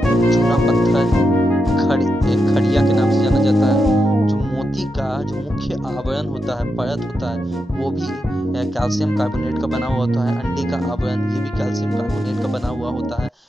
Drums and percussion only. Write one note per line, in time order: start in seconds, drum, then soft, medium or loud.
0.03 concert bass drum medium
0.03 snare medium
0.03 crash soft
0.58 concert bass drum medium
0.58 snare medium
1.12 concert bass drum medium
1.12 snare medium
1.66 concert bass drum medium
1.66 snare medium
2.21 concert bass drum medium
2.21 snare medium
2.76 concert bass drum medium
2.76 snare medium
3.30 concert bass drum medium
3.30 snare medium
3.85 concert bass drum medium
3.85 snare medium
4.40 concert bass drum medium
4.77 snare soft
4.95 concert bass drum medium
5.32 snare soft
5.50 concert bass drum medium
5.87 snare soft
6.05 concert bass drum medium
6.41 snare soft
6.60 concert bass drum medium
6.96 snare soft
7.15 concert bass drum medium
7.51 snare soft
7.69 concert bass drum medium
8.06 snare soft
8.24 concert bass drum medium
8.61 snare soft
8.79 concert bass drum medium
9.16 snare soft
9.34 concert bass drum medium
9.70 snare soft
9.89 concert bass drum medium
10.26 snare soft
10.44 concert bass drum medium
10.80 snare soft
10.98 concert bass drum medium
11.35 snare soft
11.53 concert bass drum medium
11.90 snare soft
12.08 concert bass drum medium
12.08 snare soft
12.63 concert bass drum medium
12.63 snare soft
13.18 concert bass drum medium